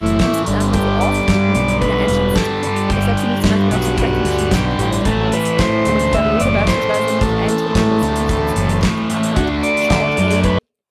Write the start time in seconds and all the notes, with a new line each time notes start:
Already playing: F#1 A2 E3 A3 C4 E4 A4 C5
0.06 closed hi-hat
0.19 A2 E3 A3, kick, snare, closed hi-hat
0.46 G1 G2 D3 G3 B3 D4 B4, closed hi-hat
0.60 closed hi-hat
0.73 G2 D3 G3 G4, kick, closed hi-hat
1.00 D5, closed hi-hat
1.14 closed hi-hat
1.27 G2 D3 G3, kick, snare, closed hi-hat
1.54 B1 D3 G3, closed hi-hat
1.68 closed hi-hat
1.81 G2 D3 B4, kick, closed hi-hat
1.85 G3
2.08 E1, closed hi-hat
2.35 G2 D3 A4, kick, snare, closed hi-hat
2.39 G3
2.62 D3 G3 F#5, closed hi-hat
2.76 closed hi-hat
2.89 G1 G2 D3 G4, kick, closed hi-hat
2.93 G3
3.17 closed hi-hat
3.43 G2 D3 G3, kick, snare, closed hi-hat
3.70 B1 D3 G3 F#4, closed hi-hat
3.85 closed hi-hat
3.96 G2 D3 G3 F#4, kick, closed hi-hat
4.25 D2, closed hi-hat
4.38 closed hi-hat
4.51 B1 G2 D3 G3 G4, kick, snare, closed hi-hat
4.78 A1 D3 G3, closed hi-hat
4.92 closed hi-hat
5.04 A1 A2 E3 A3 C4 E4 A4 C5, kick, closed hi-hat
5.32 B4, closed hi-hat
5.45 closed hi-hat
5.59 A2 E3 A3 C5, kick, snare, closed hi-hat
5.85 D2 E3 A3, closed hi-hat
5.99 closed hi-hat
6.11 A2 E3 A3 E5, kick, closed hi-hat
6.40 F#1 D5, closed hi-hat
6.66 A2 E3 A3 C5, kick, snare, closed hi-hat
6.93 E3 A3, closed hi-hat
7.08 closed hi-hat
7.20 A1 A2 E3 A3 A4, kick, closed hi-hat
7.49 closed hi-hat
7.74 A2 E3 A3, kick, snare, closed hi-hat
8.02 D2 E3 A3, closed hi-hat
8.16 closed hi-hat
8.28 A2 E3 A3, kick, closed hi-hat
8.56 F#1, closed hi-hat
8.69 closed hi-hat
8.82 A2 E3 A3, kick, snare, closed hi-hat
9.09 E3 A3, closed hi-hat
9.23 closed hi-hat
9.36 D2 D3 A3 D4 F#4 A4 D5, kick, closed hi-hat
9.63 D5, closed hi-hat
9.77 closed hi-hat
9.89 D3 A3 D4, kick, snare, closed hi-hat
10.16 F#2 A3 D4, closed hi-hat
10.30 snare, closed hi-hat
10.43 D3 A3 D4 B4, kick, closed hi-hat